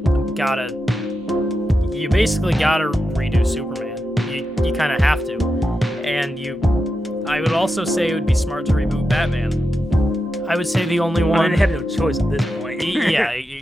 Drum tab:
HH |xxxxxxxxxxxxxxxx|xxxxxxxxxxxxxxxx|xxxxxxxxxxxxxxxx|xxxxxxxxxxxxxxxx|
SD |----o-------o---|----o---o---o---|----o-------o---|----o---o---o---|
BD |o-------o-o-----|o-----o-o-------|o-------o-o-----|o-----o-o-------|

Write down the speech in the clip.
gotta. You basically gotta redo Superman. You you kind of have to, and you. I would also say it would be smart to reboot Batman. I would say the only I one. mean, they have no choice at this point. Yeah,